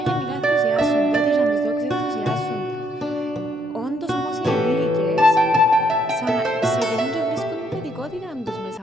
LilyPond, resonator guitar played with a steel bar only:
\new Staff \with { instrumentName = "Resonator guitar played with a steel bar" } { \time 12/8 \key a \mixolydian \tempo 4. = 55 fis''8 d''8 e''8 d''2. r4. | r4 a''16 g''16 a''16 g''16 e''16 g''16 e''16 c''16 e''8 e''2~ e''8 | }